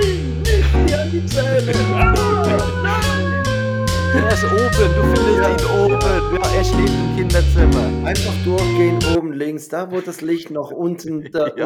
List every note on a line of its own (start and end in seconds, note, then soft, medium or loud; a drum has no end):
0.02 0.44 D#2 medium
0.02 kick soft
0.02 ride medium
0.45 0.86 C#2 medium
0.45 kick soft
0.45 hi-hat pedal medium
0.45 ride medium
0.73 0.86 D#3 medium
0.73 0.87 A#3 medium
0.73 0.87 C#4 medium
0.73 0.87 F#4 medium
0.88 1.29 F#2 medium
0.88 kick soft
0.88 ride medium
1.31 1.72 A#2 medium
1.31 kick soft
1.31 hi-hat pedal medium
1.31 ride medium
1.59 ride soft
1.73 2.15 G#2 medium
1.73 2.18 F#4 medium
1.73 kick soft
1.73 snare soft
1.73 ride medium
2.02 kick medium
2.16 2.58 F#2 medium
2.16 2.61 G#4 medium
2.16 kick soft
2.16 hi-hat pedal medium
2.16 ride medium
2.44 2.58 F#3 medium
2.44 2.58 B3 medium
2.44 2.59 D#4 medium
2.44 ride soft
2.59 3.00 F2 medium
2.59 3.00 B4 medium
2.59 kick soft
2.59 ride medium
3.02 3.43 F#2 medium
3.02 3.47 C#5 medium
3.02 kick soft
3.02 hi-hat pedal medium
3.02 ride medium
3.44 3.86 A2 medium
3.44 4.19 C5 medium
3.44 kick soft
3.44 ride medium
3.87 4.29 F2 loud
3.87 kick soft
3.87 hi-hat pedal medium
3.87 ride medium
4.17 4.31 C#5 loud
4.30 4.72 F#2 medium
4.30 4.75 D#5 loud
4.30 kick soft
4.30 ride medium
4.58 ride soft
4.72 5.14 D2 medium
4.72 5.18 C5 loud
4.72 kick soft
4.72 hi-hat pedal medium
4.72 ride medium
5.02 5.56 D#3 medium
5.02 5.56 A#3 medium
5.02 5.57 C#4 medium
5.02 5.57 F#4 medium
5.15 5.57 D#2 medium
5.15 5.84 A#4 medium
5.15 kick soft
5.15 ride medium
5.58 6.00 A#1 medium
5.58 kick soft
5.58 hi-hat pedal soft
5.58 ride medium
5.89 6.32 G#4 medium
6.01 6.28 F#1 medium
6.01 kick soft
6.01 ride medium
6.29 6.37 F#1 soft
6.29 6.85 F#4 medium
6.43 6.86 G#1 medium
6.43 kick soft
6.43 hi-hat pedal medium
6.43 ride medium
6.72 7.27 D#3 medium
6.72 7.27 A#3 medium
6.72 7.27 C#4 medium
6.72 7.28 F#4 medium
6.72 ride soft
6.87 7.29 A#1 medium
6.87 kick soft
6.87 ride medium
7.30 7.71 C#2 medium
7.30 kick soft
7.30 hi-hat pedal medium
7.30 ride medium
7.58 8.13 D#3 medium
7.58 8.13 A#3 medium
7.58 8.13 C#4 medium
7.58 8.13 F#4 medium
7.58 kick soft
7.72 8.14 D#2 medium
7.72 kick soft
7.72 ride medium
8.15 8.57 F#2 medium
8.15 kick soft
8.15 hi-hat pedal medium
8.15 ride medium
8.58 9.00 A#2 medium
8.58 8.99 F4 medium
8.58 kick soft
8.58 ride medium
9.01 9.15 F2 medium
9.01 9.15 A#4 medium
9.01 kick soft
9.01 hi-hat pedal medium
9.01 ride medium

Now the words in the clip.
nicht mir an die Zähne. Ah, nein. Er ist oben, du findest Ja, ihn oben. Ja. er schläft im Kinderzimmer. Einfach durchgehen, oben links, da wo das Licht noch unten der, Ja.